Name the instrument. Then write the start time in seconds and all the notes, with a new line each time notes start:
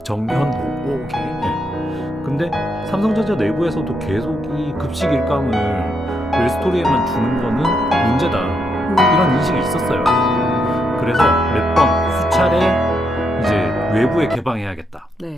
grand piano
Already playing: E2 E3 G#3 B3 G#4 B4 E5
0.29 B1 B2 B4 D#5 F#5
0.59 D#3 B3 D#4
0.88 D#3 B3 D#4
1.14 D#3 B3 D#4 G#5
1.42 F#2 A#5
1.73 D#3 B3 D#4
2.00 D#3 B3 D#4
2.27 D#3 B3 D#4
2.53 G#1 G#2 B4 D#5 G#5
2.83 D#3 B3 D#4
3.09 D#3 B3 D#4 G#4 B4 D#5
3.38 D#3 B3 D#4
3.65 D#2
3.93 D#3 B3 D#4
4.20 D#3 B3 D#4
4.49 D#3 B3 D#4
4.75 E1 E2
5.01 G#3 B3 C#4 B4 C#5 E5
5.28 G#3 B3 C#4
5.53 G#3 B3 C#4 F#5
5.81 E2
6.08 G#3 B3 C#4
6.33 G#3 B3 C#4 C#5 E5 G#5
6.60 G#3 B3 C#4
6.85 F1 F2 A#5
7.14 G#3 B3 C#4
7.40 G#3 B3 C#4
7.65 G#3 B3 C#4 B5
7.91 F2 C#5 F5 G#5
8.19 G#3 B3 C#4
8.46 G#3 B3 C#4
8.73 G#3 B3 C#4
8.98 F#1 F#2 D#5 F#5 B5
9.25 A3 B3 D#4
9.53 A3 B3 D#4
9.81 A3 B3 D#4
10.06 B2 A5 B5 D#6
10.37 A3 B3 D#4
10.65 A3 B3 D#4
10.93 A3 B3 D#4
11.14 F#6
11.19 E1 E2 G#5 B5 E6
11.50 G#3 B3 E4
11.76 G#3 B3 E4 E5 G#5 C#6
12.06 G#3 B3 E4
12.32 B2 E5 G#5 B5
12.61 G#3 B3 E4 G#4 C#5
12.89 G#3 B3 E4
13.17 G#3 B3 E4
13.44 G#1 G#2 D#5
13.76 E3 B3 E4
14.04 E3 B3 E4
14.30 E3 E5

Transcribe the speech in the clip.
정현호 오, 오케이. 예. 네. 근데 삼성전자 내부에서도 계속 이 급식 일감을 웰스토리에만 주는 거는 문제다 음. 이런 인식이 있었어요. 음. 음. 그래서 몇 번 수차례 이제 외부에 개방해야겠다 네.